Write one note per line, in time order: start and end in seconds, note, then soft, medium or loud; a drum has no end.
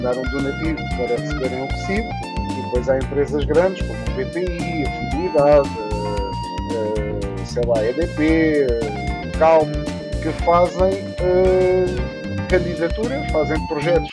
0.00 0.24 D#3 medium
0.00 0.24 F3 medium
0.00 0.24 A#3 medium
0.00 0.25 D4 medium
0.12 0.24 D#5 medium
0.12 closed hi-hat medium
0.24 0.64 F5 medium
0.24 muted fretless electric bass stroke soft
0.24 muted clean electric guitar stroke soft
0.24 kick medium
0.36 0.69 C2 medium
0.36 0.86 D#3 medium
0.36 0.86 F3 medium
0.36 0.86 A#3 medium
0.36 0.87 D4 medium
0.36 muted clean electric guitar stroke soft
0.36 snare loud
0.36 closed hi-hat medium
0.53 muted clean electric guitar stroke soft
0.64 0.78 D#3 medium
0.64 0.79 A#3 medium
0.64 0.79 D4 medium
0.64 0.79 F4 medium
0.64 0.69 D5 medium
0.64 kick medium
0.64 closed hi-hat medium
0.77 0.88 C2 medium
0.77 1.16 F5 medium
0.91 1.01 F2 medium
0.91 1.05 D#3 medium
0.91 1.05 A3 medium
0.91 1.05 D4 medium
0.91 1.05 G4 medium
0.91 kick medium
0.91 closed hi-hat medium
1.03 1.42 D#3 medium
1.03 1.17 D#3 medium
1.03 1.42 G3 medium
1.03 1.42 A3 medium
1.03 1.18 A3 medium
1.03 1.43 D4 medium
1.03 1.18 D4 medium
1.03 1.18 G4 medium
1.03 muted fretless electric bass stroke soft
1.03 snare soft
1.16 1.37 D3 medium
1.16 1.30 D#5 medium
1.16 muted clean electric guitar stroke soft
1.16 closed hi-hat medium
1.30 1.37 F5 medium
1.30 kick medium
1.38 1.43 D#5 medium
1.43 1.54 F2 medium
1.43 1.58 D#3 medium
1.43 1.58 A3 medium
1.43 1.58 D4 medium
1.43 1.57 G4 medium
1.43 1.70 F5 medium
1.43 snare loud
1.43 closed hi-hat medium
1.56 1.69 D#3 medium
1.56 1.69 G3 medium
1.56 1.66 A3 medium
1.56 1.66 C4 medium
1.56 muted fretless electric bass stroke soft
1.56 muted clean electric guitar stroke soft
1.67 1.90 A#1 medium
1.67 2.11 F3 medium
1.67 2.11 A3 medium
1.67 2.11 C4 medium
1.67 2.12 D4 medium
1.67 2.12 F5 medium
1.67 muted clean electric guitar stroke soft
1.67 kick medium
1.67 open hi-hat medium
1.84 2.00 A3 soft
1.84 1.99 D4 soft
1.84 1.99 F4 medium
1.96 kick loud
1.96 closed hi-hat medium
2.10 2.19 A#1 medium
2.10 2.23 G5 medium
2.10 muted clean electric guitar stroke soft
2.21 2.70 F3 medium
2.21 2.70 A3 medium
2.21 2.71 C4 medium
2.21 2.71 D4 medium
2.21 2.72 A5 medium
2.21 closed hi-hat medium
2.37 2.66 G2 medium
2.37 muted clean electric guitar stroke soft
2.37 kick medium
2.49 muted clean electric guitar stroke soft
2.49 snare loud
2.49 closed hi-hat medium
2.64 muted clean electric guitar stroke soft
2.75 2.86 D2 medium
2.75 2.89 F3 medium
2.75 2.89 A3 medium
2.75 2.88 D4 medium
2.75 2.88 F4 medium
2.75 kick medium
2.75 closed hi-hat medium
2.87 2.98 A1 medium
2.87 3.00 F3 medium
2.87 3.01 A3 medium
2.87 3.01 C4 medium
2.87 3.01 F4 medium
2.87 muted clean electric guitar stroke soft
3.01 3.21 A#1 medium
3.01 3.16 F3 medium
3.01 3.15 A#3 medium
3.01 3.15 D4 medium
3.01 3.15 G4 medium
3.01 kick medium
3.01 closed hi-hat medium
3.16 3.27 F3 medium
3.16 3.27 A#3 medium
3.16 3.27 D4 medium
3.16 3.28 G4 medium
3.28 3.38 D2 medium
3.28 closed hi-hat soft
3.41 3.62 A#1 medium
3.41 3.89 F3 medium
3.41 3.90 G3 medium
3.41 3.90 A#3 medium
3.41 3.90 D4 medium
3.41 kick medium
3.54 3.68 F3 medium
3.54 3.67 A#3 medium
3.54 3.67 D4 medium
3.54 3.67 G4 medium
3.54 4.08 C5 medium
3.54 snare loud
3.54 closed hi-hat medium
3.68 muted clean electric guitar stroke soft
3.80 4.00 A#1 medium
3.80 muted clean electric guitar stroke soft
3.80 kick medium
3.80 snare soft
3.80 open hi-hat medium
3.94 4.05 A#3 soft
3.94 4.06 D4 soft
3.94 4.06 G4 soft
4.05 4.27 C2 medium
4.05 4.45 D#3 medium
4.05 4.21 D#3 medium
4.05 4.46 F3 medium
4.05 4.20 A#3 medium
4.05 4.46 A#3 medium
4.05 4.46 D4 medium
4.05 4.20 D4 medium
4.05 4.19 F4 medium
4.05 4.57 D5 medium
4.05 kick medium
4.05 closed hi-hat medium
4.33 closed hi-hat medium
4.47 muted clean electric guitar stroke soft
4.47 muted fretless electric bass stroke soft
4.47 kick medium
4.58 4.90 C2 medium
4.58 5.08 D#3 medium
4.58 5.08 F3 medium
4.58 5.08 A#3 medium
4.58 5.08 D#4 medium
4.58 5.15 F5 medium
4.58 muted clean electric guitar stroke soft
4.58 snare medium
4.58 closed hi-hat medium
4.72 muted clean electric guitar stroke soft
4.85 5.00 D#3 medium
4.85 4.99 A#3 medium
4.85 4.99 D4 medium
4.85 4.98 F4 medium
4.85 kick medium
4.85 closed hi-hat medium
5.00 5.10 C2 medium
5.00 muted clean electric guitar stroke soft
5.11 5.22 F2 medium
5.11 5.25 D#3 medium
5.11 5.25 A3 medium
5.11 5.25 D4 medium
5.11 5.25 G4 medium
5.11 5.92 A5 medium
5.11 kick medium
5.11 closed hi-hat medium
5.24 5.63 D#3 medium
5.24 5.37 D#3 medium
5.24 5.63 G3 medium
5.24 5.64 A3 medium
5.24 5.37 A3 medium
5.24 5.64 D4 medium
5.24 5.37 D4 medium
5.24 5.37 G4 medium
5.24 muted fretless electric bass stroke soft
5.38 5.58 D3 medium
5.38 muted clean electric guitar stroke soft
5.38 closed hi-hat medium
5.52 kick medium
5.64 5.75 F2 medium
5.64 5.78 D#3 medium
5.64 5.78 A3 medium
5.64 5.78 D4 medium
5.64 5.78 G4 medium
5.64 snare medium
5.64 closed hi-hat medium
5.78 5.91 D#3 medium
5.78 5.91 G3 medium
5.78 5.90 A3 medium
5.78 5.91 D4 medium
5.78 muted fretless electric bass stroke soft
5.78 muted clean electric guitar stroke soft
5.91 6.11 A#1 medium
5.91 6.34 F3 medium
5.91 6.34 A3 medium
5.91 6.34 C4 medium
5.91 6.35 D4 medium
5.91 6.93 A#5 medium
5.91 muted clean electric guitar stroke soft
5.91 kick medium
5.91 snare soft
5.91 open hi-hat medium
6.05 6.21 A3 soft
6.05 6.21 D4 soft
6.05 6.20 F4 soft
6.17 kick loud
6.17 closed hi-hat medium
6.31 6.41 A#1 medium
6.31 muted clean electric guitar stroke soft
6.31 snare soft
6.42 6.92 F3 medium
6.42 6.92 A3 medium
6.42 6.92 C4 medium
6.42 6.93 D4 medium
6.42 closed hi-hat medium
6.58 6.87 G2 medium
6.58 muted clean electric guitar stroke soft
6.58 kick medium
6.70 muted clean electric guitar stroke soft
6.70 snare loud
6.70 closed hi-hat medium
6.84 muted clean electric guitar stroke soft
6.84 snare soft
6.95 7.07 D2 medium
6.95 7.10 F3 medium
6.95 7.11 A3 medium
6.95 7.10 D4 medium
6.95 7.10 F4 medium
6.95 kick medium
6.95 closed hi-hat medium
7.09 7.20 A1 medium
7.09 7.22 F3 medium
7.09 7.22 A3 medium
7.09 7.22 C4 medium
7.09 7.23 F4 medium
7.09 muted clean electric guitar stroke soft
7.22 7.43 A#1 medium
7.22 7.37 F3 medium
7.22 7.36 A#3 medium
7.22 7.36 D4 medium
7.22 7.36 G4 medium
7.22 kick medium
7.22 closed hi-hat medium
7.36 7.49 F3 medium
7.36 7.49 A#3 medium
7.36 7.49 D4 medium
7.36 7.49 G4 medium
7.36 snare soft
7.49 7.60 D2 medium
7.49 muted clean electric guitar stroke soft
7.49 closed hi-hat medium
7.62 7.83 A#1 medium
7.62 8.11 F3 medium
7.62 8.11 G3 medium
7.62 8.11 A#3 medium
7.62 8.12 D4 medium
7.62 kick medium
7.75 7.90 F3 medium
7.75 7.90 A#3 medium
7.75 7.90 D4 medium
7.75 7.90 G4 medium
7.75 8.29 C5 medium
7.75 snare loud
7.75 closed hi-hat medium
7.91 muted clean electric guitar stroke soft
8.01 8.22 A#1 medium
8.01 muted clean electric guitar stroke soft
8.01 kick medium
8.01 open hi-hat medium
8.17 8.28 A#3 soft
8.17 8.28 D4 soft
8.17 8.29 G4 soft
8.28 8.48 C2 medium
8.28 8.68 D#3 medium
8.28 8.42 D#3 medium
8.28 8.68 F3 medium
8.28 8.43 A#3 medium
8.28 8.68 A#3 medium
8.28 8.42 D4 medium
8.28 8.68 D4 medium
8.28 8.42 F4 medium
8.28 8.83 D5 medium
8.28 kick medium
8.28 closed hi-hat medium
8.54 closed hi-hat medium
8.68 muted fretless electric bass stroke soft
8.68 muted clean electric guitar stroke soft
8.68 kick medium
8.80 9.12 C2 medium
8.80 9.29 D#3 medium
8.80 9.30 F3 medium
8.80 9.30 A#3 medium
8.80 9.30 D4 medium
8.80 8.88 F5 medium
8.80 muted clean electric guitar stroke soft
8.80 snare loud
8.80 closed hi-hat medium
8.89 8.96 G5 medium
8.96 9.22 F5 loud
8.96 muted clean electric guitar stroke soft
8.96 snare soft
9.07 9.22 D#3 medium
9.07 9.21 A#3 medium
9.07 9.21 D4 medium
9.07 9.21 F4 medium
9.07 kick medium
9.07 closed hi-hat medium
9.22 9.31 E2 medium
9.22 9.61 C5 medium
9.22 muted clean electric guitar stroke soft
9.33 9.44 F2 medium
9.33 9.48 D#3 medium
9.33 9.47 A3 medium
9.33 9.47 D4 medium
9.33 9.47 G4 medium
9.33 kick medium
9.33 closed hi-hat medium
9.48 9.86 D#3 medium
9.48 9.59 D#3 medium
9.48 9.86 G3 medium
9.48 9.59 A3 soft
9.48 9.86 A3 medium
9.48 9.59 D4 medium
9.48 9.86 D4 medium
9.48 9.60 G4 soft
9.48 muted fretless electric bass stroke soft
9.60 9.81 D3 medium
9.60 10.36 D5 medium
9.60 closed hi-hat medium
9.74 kick medium
9.86 9.98 F2 medium
9.86 10.01 D#3 medium
9.86 10.00 A3 medium
9.86 10.00 D4 medium
9.86 9.99 G4 medium
9.86 snare loud
9.86 closed hi-hat medium
9.99 10.12 D#3 medium
9.99 10.12 G3 medium
9.99 10.11 A3 medium
9.99 10.12 D4 medium
9.99 muted clean electric guitar stroke soft
9.99 muted fretless electric bass stroke soft
10.12 10.33 A#1 medium
10.12 10.55 F3 medium
10.12 10.55 A3 medium
10.12 10.55 C4 medium
10.12 10.56 D4 medium
10.12 muted clean electric guitar stroke soft
10.12 kick medium
10.12 snare soft
10.12 open hi-hat medium
10.27 10.43 A3 soft
10.27 10.42 D4 soft
10.27 10.42 F4 soft
10.39 10.67 F5 medium
10.39 kick loud
10.39 closed hi-hat medium
10.54 10.63 A#1 medium
10.54 muted clean electric guitar stroke soft
10.64 11.14 F3 medium
10.64 11.14 A3 medium
10.64 11.14 C4 medium
10.64 11.14 D4 medium
10.64 11.45 D5 medium
10.64 closed hi-hat medium
10.79 11.09 G2 medium
10.79 muted clean electric guitar stroke soft
10.79 kick medium
10.92 muted clean electric guitar stroke soft
10.92 snare loud
10.92 closed hi-hat medium
11.06 muted clean electric guitar stroke soft
11.06 snare soft
11.18 11.29 D2 medium
11.18 11.32 F3 medium
11.18 11.32 A3 medium
11.18 11.32 D4 medium
11.18 11.32 F4 medium
11.18 kick medium
11.18 closed hi-hat medium
11.31 11.42 B1 medium
11.31 11.44 F3 medium
11.31 11.45 A3 medium
11.31 11.45 C4 medium
11.31 11.45 D4 medium
11.31 muted clean electric guitar stroke soft
11.45 11.65 C2 medium
11.45 11.59 D#3 medium
11.45 11.59 A#3 medium
11.45 11.58 D4 medium
11.45 11.58 G4 medium
11.45 11.98 C5 medium
11.45 kick medium
11.45 snare medium
11.59 11.70 D#3 soft
11.59 11.70 A#3 soft
11.59 11.70 D4 medium
11.59 11.71 G4 medium
11.59 snare soft
11.70 11.81 A#1 medium
11.70 muted clean electric guitar stroke soft
11.84 12.05 C2 medium
11.84 12.32 D#3 medium
11.84 12.33 G3 medium
11.84 12.33 A#3 medium
11.84 12.33 D4 medium
11.84 snare medium
11.97 12.11 D#3 medium
11.97 12.11 A#3 medium
11.97 12.11 D4 medium
11.97 12.10 G4 medium
11.97 12.51 C5 medium
11.97 kick medium
12.11 muted clean electric guitar stroke soft
12.24 12.44 G2 medium
12.24 muted clean electric guitar stroke soft
12.24 floor tom medium
12.38 12.51 A#3 soft
12.38 12.50 D4 soft
12.38 12.50 G4 soft
12.38 floor tom medium
12.49 12.70 C2 medium
12.49 12.89 D#3 medium
12.49 12.89 F3 medium
12.49 12.89 A#3 medium
12.49 12.90 D4 medium
12.49 13.00 D5 medium
12.49 kick loud
12.49 crash medium
12.77 closed hi-hat medium
12.90 muted fretless electric bass stroke soft
12.90 kick medium
13.02 13.33 C2 medium
13.02 13.51 D#3 medium
13.02 13.51 F3 medium
13.02 13.52 A#3 medium
13.02 13.52 D#4 medium
13.02 13.58 F5 medium
13.02 snare loud
13.02 closed hi-hat medium
13.29 kick medium
13.29 closed hi-hat medium
13.42 13.52 C2 medium
13.55 13.66 F2 loud
13.55 13.83 A5 medium
13.55 kick medium
13.55 closed hi-hat medium
13.69 14.07 D#3 medium
13.69 14.07 G3 medium
13.69 14.07 A3 medium
13.69 14.08 D4 medium
13.69 muted fretless electric bass stroke soft
13.81 14.01 D3 medium
13.81 14.10 G5 medium
13.81 closed hi-hat medium
13.96 kick medium